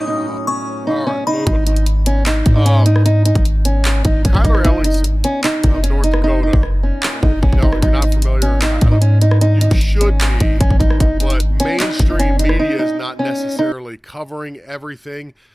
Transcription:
0.00 1.44 A2 medium
0.00 1.43 F#3 medium
0.00 1.44 C#4 medium
0.00 0.44 D#6 loud
0.07 0.25 D#4 medium
0.47 0.85 C#4 medium
0.47 0.66 C#6 medium
0.87 1.04 D#4 medium
1.06 1.24 C#4 medium
1.27 1.44 D#4 medium
1.27 1.46 B5 medium
1.47 2.42 G#1 loud
1.47 1.64 D#4 loud
1.47 kick loud
1.47 closed hi-hat medium
1.67 1.84 D#4 medium
1.67 closed hi-hat medium
1.76 closed hi-hat soft
1.86 closed hi-hat medium
2.06 2.24 C#4 medium
2.06 closed hi-hat medium
2.26 2.54 D#4 medium
2.26 clap loud
2.26 closed hi-hat medium
2.46 3.32 G#2 loud
2.46 kick loud
2.46 closed hi-hat medium
2.56 2.64 D#4 medium
2.65 2.83 C#4 medium
2.65 closed hi-hat medium
2.86 3.03 D#4 medium
2.86 closed hi-hat medium
2.96 cross-stick medium
3.05 3.23 D#4 loud
3.05 closed hi-hat medium
3.25 3.43 D#4 medium
3.25 closed hi-hat medium
3.35 4.02 G#1 loud
3.35 kick loud
3.35 closed hi-hat soft
3.45 closed hi-hat medium
3.65 4.03 C#4 medium
3.65 closed hi-hat medium
3.85 clap loud
3.85 closed hi-hat medium
4.05 4.24 G#1 loud
4.05 4.22 D#4 medium
4.05 kick loud
4.05 closed hi-hat medium
4.25 4.34 G#1 loud
4.25 4.42 C#4 medium
4.25 kick loud
4.25 closed hi-hat medium
4.35 4.44 G#1 loud
4.35 kick medium
4.44 4.64 G#1 loud
4.44 4.61 D#4 medium
4.44 kick loud
4.44 closed hi-hat medium
4.55 cross-stick loud
4.65 5.06 F#1 loud
4.65 4.82 D#4 loud
4.65 kick loud
4.65 closed hi-hat medium
4.84 5.02 D#4 medium
4.84 closed hi-hat medium
4.94 closed hi-hat soft
5.04 5.23 G#1 medium
5.04 closed hi-hat medium
5.24 5.42 C#4 loud
5.24 closed hi-hat medium
5.44 5.72 D#4 medium
5.44 clap loud
5.44 closed hi-hat medium
5.64 6.50 F#1 loud
5.64 kick medium
5.64 closed hi-hat medium
5.74 5.83 D#4 medium
5.83 6.01 C#4 medium
5.83 closed hi-hat medium
6.04 6.21 D#4 medium
6.04 closed hi-hat medium
6.14 cross-stick loud
6.24 6.41 D#4 loud
6.43 6.60 D#4 medium
6.53 6.91 F#1 loud
6.53 kick loud
6.63 cross-stick medium
6.83 7.21 C#4 medium
7.03 clap loud
7.23 7.42 F#1 loud
7.23 7.40 D#4 medium
7.23 kick loud
7.42 7.52 F#1 loud
7.42 7.60 C#4 medium
7.42 kick loud
7.53 7.62 F#1 loud
7.53 kick medium
7.62 7.82 F#1 loud
7.62 7.80 D#4 medium
7.62 kick medium
7.73 cross-stick loud
7.82 8.78 G#1 loud
7.82 8.00 D#4 loud
7.82 kick loud
7.82 closed hi-hat medium
8.02 8.20 D#4 medium
8.02 closed hi-hat medium
8.12 closed hi-hat soft
8.22 closed hi-hat medium
8.42 8.59 C#4 medium
8.42 closed hi-hat medium
8.62 8.90 D#4 loud
8.62 clap loud
8.62 closed hi-hat medium
8.81 9.68 G#2 loud
8.81 kick loud
8.81 closed hi-hat medium
8.91 9.00 D#4 medium
9.01 9.19 C#4 medium
9.01 closed hi-hat medium
9.21 9.39 D#4 medium
9.21 closed hi-hat medium
9.31 cross-stick loud
9.41 9.59 D#4 loud
9.41 closed hi-hat medium
9.61 9.78 D#4 medium
9.61 closed hi-hat medium
9.71 10.38 G#1 loud
9.71 kick loud
9.71 closed hi-hat soft
9.81 closed hi-hat medium
10.01 10.38 C#4 medium
10.01 closed hi-hat medium
10.21 clap loud
10.21 closed hi-hat medium
10.40 10.60 G#1 loud
10.40 10.58 D#4 medium
10.40 kick medium
10.40 closed hi-hat medium
10.60 10.70 G#1 loud
10.60 10.78 C#4 medium
10.60 kick loud
10.60 closed hi-hat medium
10.70 10.80 G#1 loud
10.70 kick medium
10.79 10.99 G#1 loud
10.79 10.97 D#4 medium
10.79 kick loud
10.79 closed hi-hat medium
10.90 cross-stick loud
11.00 11.42 F#1 loud
11.00 11.18 D#4 loud
11.00 kick loud
11.00 closed hi-hat medium
11.20 11.38 D#4 medium
11.20 closed hi-hat medium
11.30 closed hi-hat soft
11.40 11.59 G#1 loud
11.40 closed hi-hat medium
11.60 11.77 C#4 loud
11.60 closed hi-hat medium
11.80 12.08 D#4 medium
11.80 clap loud
11.80 closed hi-hat medium
11.99 12.57 F#1 loud
11.99 kick loud
11.99 closed hi-hat medium
12.10 12.18 D#4 medium
12.19 12.37 C#4 medium
12.19 closed hi-hat medium
12.39 12.57 D#4 medium
12.39 closed hi-hat medium
12.49 cross-stick medium
12.59 12.77 D#4 loud
12.79 12.96 D#4 medium
13.19 13.56 C#4 medium
13.59 13.72 D#4 medium

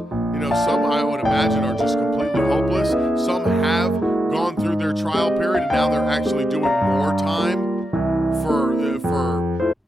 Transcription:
0.11 0.59 A#1 medium
0.51 1.24 D5 medium
0.51 1.58 F5 medium
0.51 1.25 A5 loud
0.67 1.07 A3 soft
0.67 1.07 A#3 soft
0.67 1.07 D4 soft
1.23 1.71 F1 medium
1.23 1.71 A2 medium
1.23 2.18 D5 medium
1.23 1.81 G5 medium
1.79 2.19 A3 medium
1.79 2.19 A#3 soft
1.79 2.19 D4 medium
1.79 2.19 F5 medium
2.20 2.34 D5 medium
2.34 2.83 C#2 medium
2.34 2.88 E4 medium
2.34 2.91 G#4 medium
2.34 2.75 C#5 medium
2.75 2.92 D#5 medium
2.89 3.29 B3 soft
2.89 3.30 C#4 soft
2.89 3.30 E4 medium
2.89 4.37 G#4 medium
2.89 3.43 B4 medium
2.89 4.37 E5 medium
3.45 3.94 F#2 medium
3.45 3.95 A#3 medium
4.01 4.42 G#3 soft
4.01 4.42 A#3 soft
4.01 4.42 E4 soft
4.01 4.42 F#4 medium
4.57 5.06 G#2 medium
5.13 5.53 G#3 medium
5.13 5.54 C4 soft
5.13 5.54 G4 medium
5.13 5.54 D#5 medium
5.55 5.71 F5 medium
5.70 6.19 D#2 medium
5.70 6.78 C5 medium
5.70 6.78 D#5 medium
5.70 6.22 G5 medium
6.25 6.65 G#3 medium
6.25 6.65 C4 soft
6.25 6.66 G4 medium
6.63 8.84 D5 medium
6.63 7.89 F5 medium
6.63 8.83 A#5 medium
6.81 7.30 G2 medium
7.37 7.77 G3 soft
7.37 7.77 A#3 soft
7.37 7.78 F4 medium
7.93 8.42 C2 medium
7.93 8.41 E3 medium
8.49 8.89 A#3 medium
8.49 8.89 C4 soft
8.49 8.89 E4 medium
9.04 9.53 F2 medium
9.60 9.74 A3 medium
9.60 9.74 E4 soft
9.60 9.74 F4 medium
9.60 9.74 C5 medium

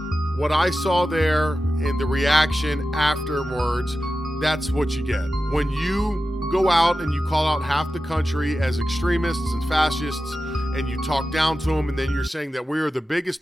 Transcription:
0.00 8.77 D#3 medium
0.00 8.77 G4 medium
0.00 0.11 F6 medium
0.11 1.16 D#2 loud
0.11 5.29 A#3 medium
0.11 1.84 C#4 medium
0.11 0.52 D#6 loud
0.55 0.76 C#6 medium
0.77 1.38 D#6 medium
1.20 1.62 D#2 loud
1.64 1.85 D#2 loud
1.85 2.06 C2 loud
1.85 7.03 C4 medium
1.85 2.26 C6 loud
2.07 2.49 C2 loud
2.29 2.49 C#6 medium
2.50 3.55 C2 loud
2.50 2.91 C6 medium
2.94 3.15 C#6 medium
3.16 3.36 D#6 medium
3.37 3.58 F6 medium
3.59 4.64 C2 loud
3.59 4.00 D#6 loud
4.02 4.23 C#6 medium
4.25 5.08 D#6 medium
4.68 5.10 C2 loud
5.12 5.32 C2 loud
5.12 5.33 F6 medium
5.33 5.54 G#1 loud
5.33 7.06 G#3 medium
5.33 5.74 C6 loud
5.55 5.97 G#1 loud
5.76 5.97 C#6 medium
5.99 7.03 G#1 loud
5.99 6.40 C6 medium
6.42 6.63 C#6 medium
6.63 6.84 D#6 medium
6.86 7.06 F6 medium
7.07 8.12 D#2 loud
7.07 12.25 A#3 medium
7.07 8.79 C#4 medium
7.07 7.48 D#6 loud
7.51 7.72 C#6 medium
7.72 8.34 D#6 medium
8.16 8.58 D#2 loud
8.59 8.80 D#2 loud
8.81 9.02 C2 loud
8.81 12.25 D#3 medium
8.81 12.25 C4 medium
8.81 12.26 G4 medium
8.81 9.22 C6 loud
9.03 9.45 C2 loud
9.24 9.45 C#6 medium
9.46 10.51 C2 loud
9.46 9.87 C6 medium
9.90 10.10 C#6 medium
10.11 10.32 D#6 medium
10.32 10.53 F6 medium
10.55 11.60 C2 loud
10.55 10.96 D#6 loud
10.98 11.19 C#6 medium
11.20 12.03 D#6 medium
11.64 12.05 C2 loud
12.07 12.28 C2 loud
12.07 12.28 F6 medium

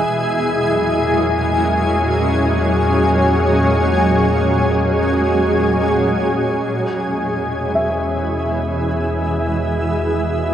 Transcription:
0.00 0.11 B2 medium
0.00 10.54 G#3 medium
0.00 2.29 E4 medium
0.00 10.54 G#4 medium
0.11 6.61 E2 medium
0.11 6.66 A#2 medium
0.22 6.66 F#3 medium
1.15 8.48 C#4 medium
6.66 10.54 E2 medium
6.66 10.54 B2 medium
6.75 10.54 E3 medium
7.72 10.54 E4 medium
7.72 8.86 E5 soft

